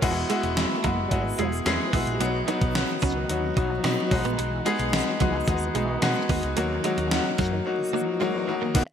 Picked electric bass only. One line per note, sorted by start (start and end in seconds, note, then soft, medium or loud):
0.02 0.23 E1 medium
0.43 0.64 E1 medium
0.84 1.05 F#1 medium
1.11 1.32 G#1 medium
1.39 1.59 E1 medium
1.66 1.76 E2 loud
1.93 2.04 B1 medium
2.07 2.17 A#1 medium
2.20 2.41 B1 medium
2.62 2.82 B1 medium
3.03 3.23 C#2 medium
3.30 3.50 D#2 medium
3.57 3.77 B1 medium
3.84 3.94 B2 medium
4.11 4.22 B1 medium
4.25 4.35 A#1 medium
4.39 4.59 B1 loud
4.80 5.00 B1 medium
5.21 5.41 C#2 medium
5.48 5.68 D#2 medium
5.75 5.95 B1 medium
6.02 6.13 B2 medium
6.29 6.40 D#2 medium
6.43 6.54 C#2 medium
6.57 6.77 D#2 loud
6.98 7.18 D#2 medium
7.39 7.59 F#2 medium
8.75 8.84 B1 loud